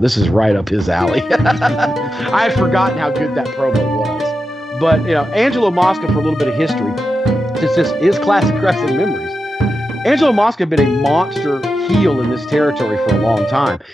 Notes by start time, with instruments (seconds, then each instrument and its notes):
Already playing: oud G4
0.06 darbuka ka
0.21 darbuka dum, frame drum
0.35 darbuka ka
0.50 darbuka tek, frame drum
0.65 darbuka ka
0.79 darbuka tek, frame drum
0.94 darbuka ka
1.00 oud F4, accordion F5
1.07 oud D#4, accordion D#5
1.39 darbuka dum, frame drum
1.67 oud D4, accordion D5
1.96 oud B3, accordion B4
2.20 oud B3
2.28 oud C4, accordion C5
2.42 darbuka ka
2.51 oud C4
2.55 oud B3, accordion B4, darbuka dum, frame drum
2.71 darbuka ka
2.85 oud C4, accordion C5, darbuka tek, frame drum
3.00 darbuka ka
3.14 oud B3, accordion B4, darbuka tek, frame drum
3.23 accordion C5
3.28 accordion B4
3.45 oud C4, accordion C5, darbuka ka
3.73 oud D4, accordion D5, darbuka dum, frame drum
4.03 oud D#4, accordion D#5
4.18 oud D4, accordion D5
4.32 darbuka ka
4.62 darbuka ka
4.77 darbuka ka
4.91 darbuka dum, frame drum
5.06 darbuka ka
5.20 darbuka tek, frame drum
5.36 darbuka ka
5.50 darbuka tek, frame drum
5.72 accordion F5
5.79 oud D#4, accordion D#5, darbuka ka
6.09 frame drum, darbuka dum
6.40 oud D4
6.67 oud B3, accordion B4, darbuka ka
6.96 oud C4, accordion C5
7.12 darbuka ka
7.25 oud B3, accordion B4, darbuka dum, frame drum
7.41 darbuka ka
7.55 oud C4, accordion C5, darbuka tek, frame drum
7.77 oud D#4
7.83 oud D4, accordion D5, darbuka tek, frame drum
8.13 oud D4, accordion D5, darbuka ka
8.41 oud D#4, accordion D#5, frame drum, darbuka dum
8.51 accordion D5
8.57 accordion D#5
8.72 oud F4
8.79 accordion G#5
8.85 oud G4, accordion G5
9.03 darbuka ka
9.18 darbuka ka
9.32 darbuka ka
9.47 darbuka ka
9.60 darbuka dum, frame drum
9.75 darbuka ka
9.89 darbuka tek, frame drum
10.04 darbuka ka
10.18 darbuka tek, frame drum
10.33 darbuka ka
10.48 darbuka tek
10.62 darbuka ka
10.77 oud G#4, accordion G#5, darbuka dum, frame drum
11.05 oud G4, accordion G5, darbuka ka
11.34 oud G4, accordion G5
11.63 oud F4, accordion F5
11.89 oud F4, accordion D#5
11.94 oud D#4, darbuka dum, frame drum
12.23 darbuka tek, frame drum
12.39 darbuka ka
12.52 oud D4, accordion D5, darbuka tek, frame drum
12.68 darbuka ka
12.80 oud C4, accordion C5
13.09 oud D#4, accordion D#5, darbuka dum, frame drum
13.37 oud D4, darbuka ka
13.66 oud C4, accordion C5